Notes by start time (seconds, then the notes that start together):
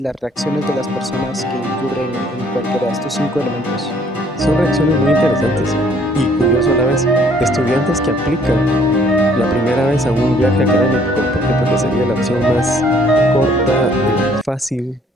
0.36 G2 C3 G3 A#3 D#4 G4
0.61 G2 C3 G3 A#3 D#4 G4
0.76 G3 A#3 D#4 G4
0.87 G2 C3 G3 A#3 D#4 G4
1.12 G2 C3 G3 A#3 D#4 G4
1.38 G2 C3 F3 C4 D4 G4
1.63 G2 C3 F3 C4 D4 G4
1.77 F3 C4 D4 G4
1.89 G2 C3 F3 C4 D4 G4
2.14 G2 C3 F3 C4 D4 G4
2.39 G2 C3 G3 A#3 D#4 G4
2.64 G2 C3 G3 A#3 D#4 G4
2.78 G3 A#3 D#4 G4
2.89 G2 C3 G3 A#3 D#4 G4
3.14 G2 C3 G3 A#3 D#4 G4
3.39 G2 D3 F3 B3 D4 G4
3.64 G2 D3 F3 B3 D4 G4
3.77 F3 B3 D4 G4
3.90 G2 D3 F3 B3 D4 G4
4.15 G2 D3 F3 B3 D4 G4
4.39 C2 C3 G3 A#3 D#4 G4 C5
4.54 D5
4.64 C3 G3 A#3 D4 D#4 G4
4.78 A#3 D#4 G4
4.89 G1 C3 G3 A#3 D#4 G4 C5
5.06 D#5
5.14 C3 G3 A#3 C4 D#4 G4
5.30 D5
5.39 G#1 D#3 G3 C4 D#4 G#4 C5
5.56 A#4
5.64 D#3 G3 C4 D#4 G#4
5.78 C4 D#4 G#4
5.89 D#2 D#3 G3 C4 D#4 G#4
6.15 D#3 G3 C4 D#4 G#4
6.39 F1 F3 C4 D#4 F4 G#4 C5
6.55 D5
6.65 F3 C4 D#4 G#4
6.79 C4 D#4 G#4
6.90 C2 F3 C4 D#4 G#4 C5
7.06 D#5
7.16 F3 C4 D#4 G#4
7.31 F5
7.40 G1 D3 F3 B3 D4 G4 F5
7.56 D5
7.67 D3 F3 B3 D4 G4 D5
7.81 B3 D4 G4
7.90 D2 D3 F3 B3 D4 G4
8.17 D3 F3 B3 D4 G4
8.41 C2 C3 G3 A#3 D#4 G4 C5
8.56 D5
8.67 C3 G3 A#3 D#4 G4
8.81 A#3 D#4 G4
8.91 G2 C3 G3 A#3 D#4 G4 C5
9.08 D#5
9.17 C3 G3 A#3 D#4 G4
9.32 D5
9.41 F2 F3 A3 C4 D#4 F4 A4 C5
9.56 A#4
9.66 F3 A3 C4 D#4 A4
9.81 A3 D#4 A4
9.90 C2 F3 A3 C4 D#4 F4 A4
10.16 F3 A3 C4 D#4 A4
10.40 G2 D3 F3 B3 D4 G4 B4
10.56 B4
10.66 D3 F3 B3 D4 G4 D#5
10.79 B3 D4 G4 D5
10.90 D2 D3 F3 B3 D4 G4 B4
11.08 B4
11.15 D3 F3 B3 D4 G4
11.33 C5
11.40 C2 C3 G3 A#3 D#4 G4
11.65 C3 G3 A#3 D#4 G4
11.79 A#3 C4 D#4 G4
11.91 G1 C3 G3 A#3 D#4 G4
12.16 C3 G3 A#3 D#4 G4 A#4
12.32 C5
12.40 F1 F3 C4 D#4 G#4 D#5
12.58 G5
12.66 F3 C4 D#4 G#4
12.83 F5
12.91 A#1 F3 C4 D#4 G#4
13.05 C4 D#4 G#4 D#5
13.15 C2 F3 C4 D#4 G#4
13.39 C#2 C#3 G#3 C4 F4 G#4
13.45 C#5
13.59 A#4
13.66 C#3 G#3 C4 F4 G#4 C5
13.91 G#1 C#3 G#3 C4 F4 G4 G#4
14.04 F4 G#4
14.08 C4
14.16 C#3 G#3 C4 F4 G#4 C5
14.32 C#5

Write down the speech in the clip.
las reacciones de las personas que incurren en cualquiera de estos cinco elementos? Son reacciones muy interesantes y curioso a la vez. Estudiantes que aplican la primera vez a un viaje académico, por ejemplo, que sería la opción más corta, eh, fácil